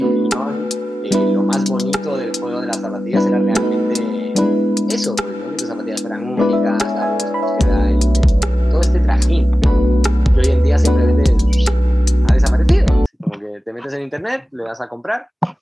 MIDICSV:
0, 0, Header, 1, 4, 480
1, 0, Start_track
1, 0, Key_signature, 2, "minor"
1, 0, Tempo, 810811
1, 664, Time_signature, 4, 2, 24, 8
1, 7730, End_track
2, 0, Start_track
2, 0, Title_t, "FM electric piano"
2, 0, Program_c, 0, 5
2, 0, Control_c, 0, 64, 127
2, 0, Note_on_c, 0, 57, 86
2, 0, Note_on_c, 0, 59, 76
2, 0, Note_on_c, 0, 62, 74
2, 0, Note_on_c, 0, 66, 77
2, 0, Note_on_c, 0, 71, 90
2, 594, Note_off_c, 0, 57, 0
2, 597, Note_off_c, 0, 59, 0
2, 600, Note_off_c, 0, 62, 0
2, 602, Note_off_c, 0, 66, 0
2, 605, Note_off_c, 0, 71, 0
2, 654, Note_on_c, 0, 55, 81
2, 660, Note_on_c, 0, 59, 72
2, 666, Note_on_c, 0, 62, 78
2, 670, Control_c, 0, 64, 0
2, 672, Note_on_c, 0, 64, 77
2, 677, Note_on_c, 0, 71, 90
2, 795, Control_c, 0, 64, 127
2, 1532, Note_off_c, 0, 55, 0
2, 1535, Note_off_c, 0, 59, 0
2, 1538, Note_off_c, 0, 62, 0
2, 1541, Note_off_c, 0, 64, 0
2, 1544, Note_off_c, 0, 71, 0
2, 1854, Note_on_c, 0, 55, 82
2, 1860, Note_on_c, 0, 59, 77
2, 1865, Note_on_c, 0, 62, 74
2, 1871, Note_on_c, 0, 64, 74
2, 1877, Note_on_c, 0, 71, 88
2, 2093, Note_off_c, 0, 59, 0
2, 2094, Note_on_c, 0, 57, 87
2, 2098, Note_off_c, 0, 62, 0
2, 2099, Note_off_c, 0, 55, 0
2, 2100, Note_on_c, 0, 59, 75
2, 2106, Note_on_c, 0, 62, 62
2, 2107, Note_off_c, 0, 64, 0
2, 2110, Note_off_c, 0, 71, 0
2, 2110, Control_c, 0, 64, 0
2, 2112, Note_on_c, 0, 66, 76
2, 2117, Note_on_c, 0, 71, 98
2, 2144, Note_on_c, 0, 63, 77
2, 2146, Note_off_c, 0, 62, 0
2, 2227, Control_c, 0, 64, 127
2, 2536, Note_off_c, 0, 57, 0
2, 2538, Note_off_c, 0, 59, 0
2, 2544, Note_off_c, 0, 66, 0
2, 2547, Note_off_c, 0, 71, 0
2, 2560, Note_off_c, 0, 63, 0
2, 2573, Note_on_c, 0, 55, 65
2, 2579, Note_on_c, 0, 59, 72
2, 2585, Note_on_c, 0, 62, 77
2, 2590, Control_c, 0, 64, 0
2, 2591, Note_on_c, 0, 64, 74
2, 2596, Note_on_c, 0, 71, 91
2, 2612, Note_on_c, 0, 56, 78
2, 2620, Note_off_c, 0, 55, 0
2, 2685, Control_c, 0, 64, 127
2, 3455, Note_off_c, 0, 59, 0
2, 3458, Note_off_c, 0, 62, 0
2, 3460, Note_off_c, 0, 64, 0
2, 3463, Note_off_c, 0, 71, 0
2, 3471, Note_off_c, 0, 56, 0
2, 3773, Note_on_c, 0, 56, 81
2, 3779, Note_on_c, 0, 59, 74
2, 3784, Note_on_c, 0, 74, 71
2, 3785, Note_on_c, 0, 62, 74
2, 3790, Note_on_c, 0, 64, 73
2, 3796, Note_on_c, 0, 71, 92
2, 3858, Note_off_c, 0, 74, 0
2, 3865, Note_on_c, 0, 76, 65
2, 4013, Note_off_c, 0, 76, 0
2, 4025, Note_on_c, 0, 76, 64
2, 4026, Note_on_c, 0, 80, 70
2, 4029, Note_on_c, 0, 73, 55
2, 4148, Note_off_c, 0, 76, 0
2, 4148, Note_off_c, 0, 80, 0
2, 4150, Note_off_c, 0, 73, 0
2, 4155, Note_on_c, 0, 80, 70
2, 4159, Note_on_c, 0, 76, 57
2, 4346, Note_on_c, 0, 83, 63
2, 4382, Note_off_c, 0, 80, 0
2, 4384, Note_off_c, 0, 76, 0
2, 4396, Note_on_c, 0, 76, 56
2, 4399, Note_on_c, 0, 73, 52
2, 4433, Note_off_c, 0, 56, 0
2, 4436, Note_off_c, 0, 59, 0
2, 4439, Note_off_c, 0, 62, 0
2, 4442, Note_off_c, 0, 64, 0
2, 4445, Note_off_c, 0, 71, 0
2, 4494, Note_off_c, 0, 83, 0
2, 4496, Note_on_c, 0, 57, 77
2, 4501, Note_on_c, 0, 59, 71
2, 4506, Note_on_c, 0, 62, 74
2, 4512, Control_c, 0, 64, 0
2, 4512, Note_on_c, 0, 66, 73
2, 4518, Note_on_c, 0, 71, 86
2, 4612, Control_c, 0, 64, 127
2, 4623, Note_off_c, 0, 76, 0
2, 4624, Note_off_c, 0, 73, 0
2, 5373, Note_off_c, 0, 57, 0
2, 5376, Note_off_c, 0, 59, 0
2, 5378, Note_off_c, 0, 62, 0
2, 5381, Note_off_c, 0, 66, 0
2, 5384, Note_off_c, 0, 71, 0
2, 5694, Note_on_c, 0, 57, 80
2, 5700, Note_on_c, 0, 59, 76
2, 5705, Note_on_c, 0, 62, 70
2, 5711, Note_on_c, 0, 66, 71
2, 5717, Note_on_c, 0, 71, 94
2, 6354, Note_off_c, 0, 57, 0
2, 6357, Note_off_c, 0, 59, 0
2, 6359, Note_off_c, 0, 62, 0
2, 6362, Note_off_c, 0, 66, 0
2, 6365, Note_off_c, 0, 71, 0
2, 6415, Note_on_c, 0, 57, 80
2, 6421, Note_on_c, 0, 59, 71
2, 6427, Note_on_c, 0, 62, 74
2, 6432, Note_on_c, 0, 66, 73
2, 6438, Note_on_c, 0, 71, 86
2, 7293, Note_off_c, 0, 57, 0
2, 7296, Note_off_c, 0, 59, 0
2, 7298, Note_off_c, 0, 62, 0
2, 7301, Note_off_c, 0, 66, 0
2, 7304, Note_off_c, 0, 71, 0
2, 7616, Note_on_c, 0, 57, 84
2, 7622, Note_on_c, 0, 59, 80
2, 7627, Note_on_c, 0, 62, 74
2, 7633, Note_on_c, 0, 66, 79
2, 7639, Note_on_c, 0, 69, 93
2, 7730, Note_off_c, 0, 57, 0
2, 7730, Note_off_c, 0, 59, 0
2, 7730, Note_off_c, 0, 62, 0
2, 7730, Note_off_c, 0, 66, 0
2, 7730, Note_off_c, 0, 69, 0
2, 7730, End_track
3, 0, Start_track
3, 0, Title_t, "808-style bass"
3, 0, Program_c, 1, 38
3, 4505, Note_on_c, 1, 35, 97
3, 4859, Note_off_c, 1, 35, 0
3, 4875, Note_on_c, 1, 35, 94
3, 5681, Note_off_c, 1, 35, 0
3, 5706, Note_on_c, 1, 35, 94
3, 6059, Note_off_c, 1, 35, 0
3, 6075, Note_on_c, 1, 38, 98
3, 6641, Note_off_c, 1, 38, 0
3, 6665, Note_on_c, 1, 35, 107
3, 7250, Note_off_c, 1, 35, 0
3, 7275, Note_on_c, 1, 35, 96
3, 7505, Note_off_c, 1, 35, 0
3, 7515, Note_on_c, 1, 35, 93
3, 7730, Note_off_c, 1, 35, 0
3, 7730, End_track
4, 0, Start_track
4, 0, Title_t, "Drums"
4, 184, Note_on_c, 9, 42, 66
4, 190, Note_on_c, 9, 37, 113
4, 243, Note_off_c, 9, 42, 0
4, 250, Note_off_c, 9, 37, 0
4, 419, Note_on_c, 9, 42, 59
4, 479, Note_off_c, 9, 42, 0
4, 663, Note_on_c, 9, 42, 66
4, 723, Note_off_c, 9, 42, 0
4, 904, Note_on_c, 9, 42, 64
4, 964, Note_off_c, 9, 42, 0
4, 983, Note_on_c, 9, 42, 50
4, 1042, Note_off_c, 9, 42, 0
4, 1064, Note_on_c, 9, 42, 36
4, 1123, Note_off_c, 9, 42, 0
4, 1143, Note_on_c, 9, 42, 64
4, 1149, Note_on_c, 9, 37, 117
4, 1202, Note_off_c, 9, 42, 0
4, 1209, Note_off_c, 9, 37, 0
4, 1386, Note_on_c, 9, 42, 65
4, 1445, Note_off_c, 9, 42, 0
4, 1617, Note_on_c, 9, 42, 61
4, 1676, Note_off_c, 9, 42, 0
4, 2104, Note_on_c, 9, 42, 68
4, 2110, Note_on_c, 9, 37, 116
4, 2163, Note_off_c, 9, 42, 0
4, 2170, Note_off_c, 9, 37, 0
4, 2340, Note_on_c, 9, 42, 60
4, 2399, Note_off_c, 9, 42, 0
4, 2583, Note_on_c, 9, 42, 60
4, 2642, Note_off_c, 9, 42, 0
4, 2823, Note_on_c, 9, 42, 51
4, 2882, Note_off_c, 9, 42, 0
4, 2903, Note_on_c, 9, 42, 51
4, 2962, Note_off_c, 9, 42, 0
4, 2983, Note_on_c, 9, 42, 48
4, 3042, Note_off_c, 9, 42, 0
4, 3064, Note_on_c, 9, 42, 64
4, 3070, Note_on_c, 9, 37, 109
4, 3123, Note_off_c, 9, 42, 0
4, 3129, Note_off_c, 9, 37, 0
4, 3307, Note_on_c, 9, 42, 65
4, 3366, Note_off_c, 9, 42, 0
4, 3536, Note_on_c, 9, 42, 57
4, 3595, Note_off_c, 9, 42, 0
4, 4024, Note_on_c, 9, 42, 63
4, 4031, Note_on_c, 9, 37, 119
4, 4083, Note_off_c, 9, 42, 0
4, 4090, Note_off_c, 9, 37, 0
4, 4260, Note_on_c, 9, 42, 58
4, 4319, Note_off_c, 9, 42, 0
4, 4504, Note_on_c, 9, 36, 105
4, 4504, Note_on_c, 9, 42, 61
4, 4563, Note_off_c, 9, 36, 0
4, 4563, Note_off_c, 9, 42, 0
4, 4744, Note_on_c, 9, 42, 63
4, 4803, Note_off_c, 9, 42, 0
4, 4824, Note_on_c, 9, 42, 48
4, 4874, Note_on_c, 9, 36, 82
4, 4883, Note_off_c, 9, 42, 0
4, 4904, Note_on_c, 9, 42, 33
4, 4933, Note_off_c, 9, 36, 0
4, 4963, Note_off_c, 9, 42, 0
4, 4984, Note_on_c, 9, 42, 62
4, 4990, Note_on_c, 9, 37, 110
4, 5043, Note_off_c, 9, 42, 0
4, 5049, Note_off_c, 9, 37, 0
4, 5228, Note_on_c, 9, 42, 65
4, 5287, Note_off_c, 9, 42, 0
4, 5458, Note_on_c, 9, 42, 59
4, 5517, Note_off_c, 9, 42, 0
4, 5704, Note_on_c, 9, 36, 83
4, 5763, Note_off_c, 9, 36, 0
4, 5945, Note_on_c, 9, 42, 63
4, 5952, Note_on_c, 9, 37, 110
4, 6004, Note_off_c, 9, 42, 0
4, 6011, Note_off_c, 9, 37, 0
4, 6073, Note_on_c, 9, 36, 84
4, 6133, Note_off_c, 9, 36, 0
4, 6181, Note_on_c, 9, 42, 61
4, 6240, Note_off_c, 9, 42, 0
4, 6424, Note_on_c, 9, 42, 60
4, 6484, Note_off_c, 9, 42, 0
4, 6663, Note_on_c, 9, 36, 89
4, 6664, Note_on_c, 9, 42, 65
4, 6723, Note_off_c, 9, 36, 0
4, 6723, Note_off_c, 9, 42, 0
4, 6745, Note_on_c, 9, 42, 48
4, 6804, Note_off_c, 9, 42, 0
4, 6825, Note_on_c, 9, 42, 34
4, 6884, Note_off_c, 9, 42, 0
4, 6905, Note_on_c, 9, 42, 62
4, 6911, Note_on_c, 9, 37, 112
4, 6964, Note_off_c, 9, 42, 0
4, 6970, Note_off_c, 9, 37, 0
4, 7148, Note_on_c, 9, 42, 65
4, 7207, Note_off_c, 9, 42, 0
4, 7274, Note_on_c, 9, 36, 87
4, 7333, Note_off_c, 9, 36, 0
4, 7378, Note_on_c, 9, 42, 59
4, 7437, Note_off_c, 9, 42, 0
4, 7513, Note_on_c, 9, 36, 78
4, 7572, Note_off_c, 9, 36, 0
4, 7625, Note_on_c, 9, 36, 84
4, 7684, Note_off_c, 9, 36, 0
4, 7730, End_track
0, 0, End_of_file